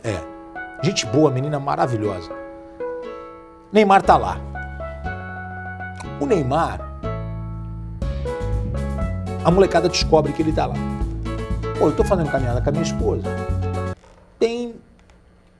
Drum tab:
CC |----------------|----------------|----------------|----------------|
HH |----------------|----------------|----------------|----------------|
SD |----------------|----------------|----------------|----------------|
BD |----------------|----------------|----------------|----------------|

CC |x---------------|----------------|----------------|
HH |--xxx-xxx-xxx-xx|x-xxx-xxx-xxx-xx|x-xxx-xxx-xxx-xx|
SD |---r-----------r|---r-----------r|---r-----------r|
BD |o---o---o---o---|o---o---o---o---|o---o---o---o---|